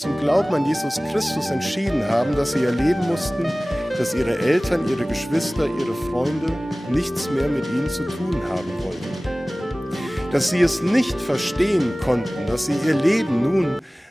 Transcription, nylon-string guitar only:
\new Staff \with { instrumentName = "Nylon-string guitar" } { \time 2/4 \key g \minor \tempo 4 = 130 <g bes ees'>8 r16 <g bes ees'>16 r8 <g bes ees'>16 r16 | <g bes ees'>8 r16 <g bes ees'>16 r8 <g bes ees'>16 r16 | <g bes d'>8 r16 <g bes d'>16 r8 <g bes d'>16 r16 | <g bes d'>8 r16 <g bes d'>16 r8 <g bes d'>16 r16 |
<f bes d'>8 r16 <f bes d'>16 r8 <f bes d'>16 r16 | <g bes d'>8 r16 <g bes d'>16 r8 <g bes d'>16 r16 | \key bes \major <f bes d'>8 r16 <f bes d'>16 r8 <f bes d'>16 r16 | <f bes d'>8 r16 <f bes d'>16 r8 <f bes c'>16 r16 |
<f bes d'>8 r16 <f bes d'>16 r8 <f bes d'>16 r16 | <f bes d'>8 r16 <f bes d'>16 r8 <f bes d'>16 r16 | <f a c'>8 r16 <f a c'>16 r8 <f a c'>16 r16 | <f a c'>8 r16 <f a c'>16 r8 <f a c'>16 r16 |
<f bes d'>8 r16 <f bes d'>16 r8 <f bes d'>16 r16 | <fis a d'>8 r16 <fis a d'>16 r8 <fis a d'>16 r16 | \key g \minor <g bes d'>8 r16 <g bes d'>16 r8 <g bes d'>16 r16 | }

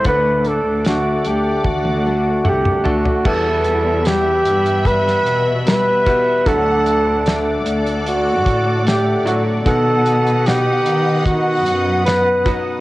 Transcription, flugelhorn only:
\new Staff \with { instrumentName = "Flugelhorn" } { \time 4/4 \key e \minor \tempo 4 = 75 b'8 a'8 fis'8 g'8 fis'4 g'8 fis'8 | a'4 g'4 b'4 b'4 | a'4. r8 fis'4 g'8 fis'8 | a'4 g'4 fis'4 b'8 r8 | }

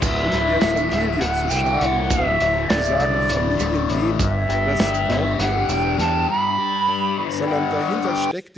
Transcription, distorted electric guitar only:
\new Staff \with { instrumentName = "Distorted electric guitar" } { \time 7/8 \key d \mixolydian \tempo 4 = 101 d,8 e'8 a8 d8 e'8 a8 e'8 | d,8 e'8 a8 d8 e'8 a8 e'8 | g,8 g'8 d'8 b8 g'8 d'8 g'8 | g,8 g'8 d'8 b8 g'8 d'8 g'8 | }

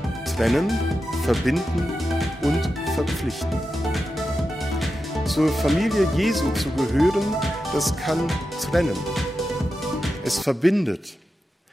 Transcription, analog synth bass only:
\new Staff \with { instrumentName = "Analog synth bass" } { \clef bass \time 4/4 \key g \major \tempo 4 = 138 r8 e,16 e,16 r8 d,16 e,16 r8 e,16 e,16 r16 e,16 r16 e,16 | r8 e,16 e,16 r8 d,16 e,16 r8 e,16 e,16 r16 e,16 r16 e,16 | r8 d,16 d,16 r8 c,16 d,16 r8 d,16 d,16 r16 d,16 r16 d,16 | r8 d,16 d,16 r8 c,16 d,16 r8 d,16 d,16 r16 d,16 r16 d,16 |
r8 g,,16 g,,16 r8 d,,16 g,,16 r8 g,,16 g,,16 r16 g,,16 r16 g,,16 | r8 g,,16 g,,16 r8 d,,16 g,,16 r8 g,,16 g,,16 r16 g,,16 r16 g,,16 | }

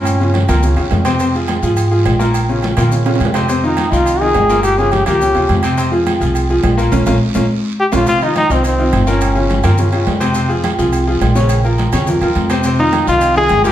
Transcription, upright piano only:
\new Staff \with { instrumentName = "Upright piano" } { \time 4/4 \key f \minor \tempo 4 = 210 <bes, bes bes'>8 <des des' f'>4 <bes, bes bes'>8 <des des' f'>8 <des des' f'>4 <c c' c''>8 | <c c' c''>8 <f f' aes'>4 <f f' aes'>4 <f f' aes'>4 <bes, bes bes'>8~ | <bes, bes bes'>8 <des des' f'>4 <bes, bes bes'>8 <des des' f'>8 <des des' f'>4 <c c' c''>8 | <c c' c''>8 <ees ees' f'>4 <ees ees' f'>4 <ees ees' f'>4 <bes, bes bes'>8~ |
<bes, bes bes'>8 <des des' f'>4 <bes, bes bes'>8 <des des' f'>8 <des des' f'>4 <c c' c''>8 | <c c' c''>8 <f f' aes'>4 <f f' aes'>4 <f f' aes'>4 <bes, bes bes'>8 | <bes des' f'>8 <bes des' f'>8 r8 <bes des' f'>8 r4. <bes des' f'>8 | <c c' c''>8 <ees ees' f'>4 <ees ees' f'>4 <ees ees' f'>4 <bes, bes bes'>8~ |
<bes, bes bes'>8 <des des' f'>4 <bes, bes bes'>8 <des des' f'>8 <des des' f'>4 <c c' c''>8 | <c c' c''>8 <f f' aes'>4 <f f' aes'>4 <f f' aes'>4 <des des' des''>8~ | <des des' des''>8 <f f' bes'>4 <des des' des''>8 <f f' bes'>8 <f f' bes'>4 <c c' c''>8 | <c c' c''>8 <ees ees' f'>4 <ees ees' f'>4 <ees ees' f'>4 <bes, bes bes'>8 | }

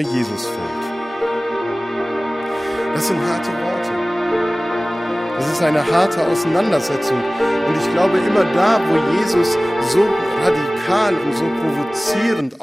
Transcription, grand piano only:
\new Staff \with { instrumentName = "Grand piano" } { \time 4/4 \key ees \lydian \tempo 4 = 78 bes,8 bes8 g'8 bes'8 bes,8 bes8 g'8 bes'8 | bes,8 f8 f'8 a'8 bes,8 f8 f'8 a'8 | bes,8 f8 g'8 bes'8 bes,8 f8 g'8 bes'8 | bes,8 bes8 g'8 a'8 bes,8 bes8 g'8 a'8 | }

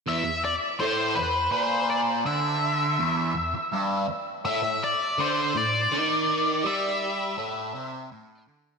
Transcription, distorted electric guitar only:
\new Staff \with { instrumentName = "Distorted electric guitar" } { \clef bass \time 6/8 \key a \dorian \tempo 4. = 55 e,16 e,8 r16 a,8 e,8 ais,4 | d4 e,8 e,16 r16 g,8 r8 | a,16 a,8 r16 d8 a,8 dis4 | g4 a,8 c8 a,8 d8 | }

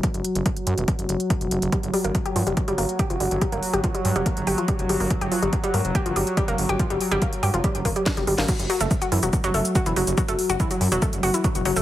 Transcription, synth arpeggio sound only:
\new Staff \with { instrumentName = "Synth arpeggio sound" } { \clef bass \time 4/4 \key g \lydian \tempo 4 = 142 r1 | g16 r16 g16 bes16 r16 g'16 eis16 g16 r16 g16 bes16 r16 g'16 eis16 g16 r16 | g16 bes16 r16 g'16 eis16 g16 r16 g16 bes16 r16 g'16 eis16 g16 r16 g16 bes16 | r16 g'16 eis16 g16 r16 g16 bes16 r16 g'16 eis16 g16 r16 g16 bes16 r16 g'16 |
eis16 g16 r16 g16 bes16 r16 g'16 eis16 g16 r16 bes16 g16 r16 g16 g16 bes16 | fis16 r16 fis16 a16 r16 fis'16 e16 fis16 r16 fis16 a16 r16 fis'16 e16 fis16 r16 | fis16 a16 r16 fis'16 e16 fis16 r16 fis16 a16 r16 fis'16 e16 fis16 r16 fis16 a16 | }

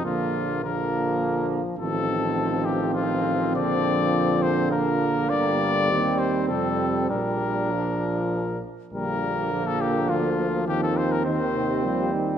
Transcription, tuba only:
\new Staff \with { instrumentName = "Tuba" } { \clef bass \time 3/4 \key bes \major \tempo 4 = 103 bes,,2. | a,,2. | bes,,2. | g,,4 ees,4 f,4 |
bes,,2~ bes,,8 r8 | bes,,2 d,4 | ees,2. | }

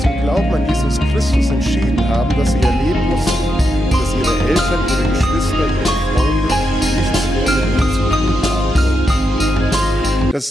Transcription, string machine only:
\new Staff \with { instrumentName = "String machine" } { \time 4/4 \key f \minor \tempo 4 = 93 << { bes1 | f''1 | aes''1 | f''1 | } \\ { <des aes>1 | <c' ees' aes'>1~ | <c' ees' aes'>1~ | <c' ees' aes'>1 | } >> }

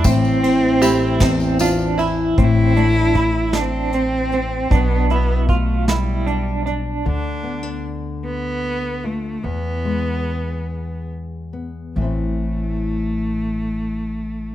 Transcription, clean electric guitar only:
\new Staff \with { instrumentName = "Clean electric guitar" } { \time 6/8 \key a \minor \tempo 4. = 51 c'8 c'8 e'8 c'8 d'8 e'8 | c'8 d'8 e'8 d'8 c'8 c'8 | d'8 e'8 f'8 e'8 d'8 d'8 | r2. |
r2. | r2. | }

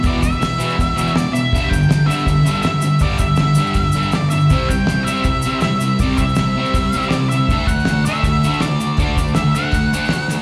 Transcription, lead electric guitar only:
\new Staff \with { instrumentName = "Lead electric guitar" } { \time 4/4 \key c \lydian \tempo 4 = 161 d''8 e''2~ e''8 d''8 e''8~ | e''8 g''4 e''4. e''4 | d''8 e''2~ e''8 d''8 e''8~ | e''8 g''4 e''4. e''4 |
d''8 e''2~ e''8 d''8 e''8~ | e''8 fis''4 e''4. d''4 | d''4 e''8 fis''2 r8 | }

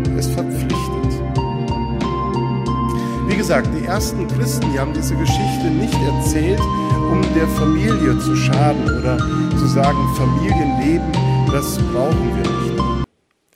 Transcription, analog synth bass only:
\new Staff \with { instrumentName = "Analog synth bass" } { \clef bass \time 4/4 \key c \dorian \tempo 4 = 92 c,8 r16 c,16 c,8 c,8 c,8 c,8 c,8 c,8 | c,8 r16 c,16 c,8 c,8 c,8 c,8 c,8 c,8 | c,8 c,8 c,8 d,8. r16 c,8 c,8 c,8 | c,8 c,8 c,8 d,8. r16 c,8 c,8 c,8 |
c,8 c,8 c,8 d,8. r16 c,8 c,8 c,8 | }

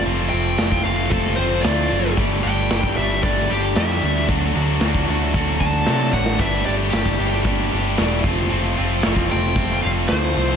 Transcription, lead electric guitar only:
\new Staff \with { instrumentName = "Lead electric guitar" } { \time 4/4 \key f \lydian \tempo 4 = 114 r8 g''4 f''8 a'8 c''8 d''4 | r8 g''4 e''8 d''8 g'8 e''4 | r2 r8 a''4 fis''8 | e''8 d''8 g'4 r2 |
r4. g''4 f''8 c''4 | }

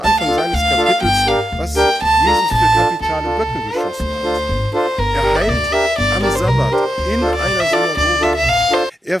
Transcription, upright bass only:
\new Staff \with { instrumentName = "Upright bass" } { \clef bass \time 2/4 \key d \minor \tempo 4 = 121 d,4 d,4 | g,,4 d,4 | d,4 a,,4 | d,4 a,,8 r8 |
d,4 gis,,8 r8 | g,,4 d,8 r8 | g,,4 c,8 r8 | d,4 a,,8 r8 |
d,4 a,,8 r8 | }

